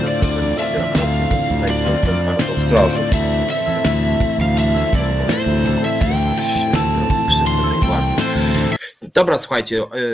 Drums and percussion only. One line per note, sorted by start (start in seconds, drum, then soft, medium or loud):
0.22 kick medium
0.22 ride medium
0.42 high conga medium
0.59 ride medium
0.78 high conga medium
0.95 snare loud
0.95 ride medium
0.95 low conga medium
1.31 kick medium
1.31 ride medium
1.31 high conga medium
1.31 low conga medium
1.50 high conga medium
1.67 ride medium
1.85 snare soft
2.03 kick medium
2.03 ride medium
2.03 high conga medium
2.03 low conga medium
2.39 snare loud
2.39 ride medium
2.76 ride medium
2.76 low conga medium
3.12 kick loud
3.12 ride medium
3.48 ride medium
3.68 high conga medium
3.85 snare medium
3.85 ride medium
3.85 low conga medium
4.20 kick medium
4.20 ride medium
4.20 low conga medium
4.39 high conga medium
4.57 ride medium
4.93 kick medium
4.93 ride medium
4.93 high conga medium
4.93 low conga medium
5.29 snare loud
5.29 ride medium
5.65 ride medium
5.65 low conga medium
6.01 kick loud
6.01 ride medium
6.37 ride medium
6.56 high conga medium
6.73 snare medium
6.73 ride medium
6.73 low conga medium
7.10 kick medium
7.10 ride medium
7.10 low conga medium
7.28 high conga medium
7.46 ride medium
7.82 kick medium
7.82 ride medium
7.82 high conga medium
7.82 low conga medium
8.18 snare medium
8.18 ride medium
8.54 ride medium
8.54 low conga medium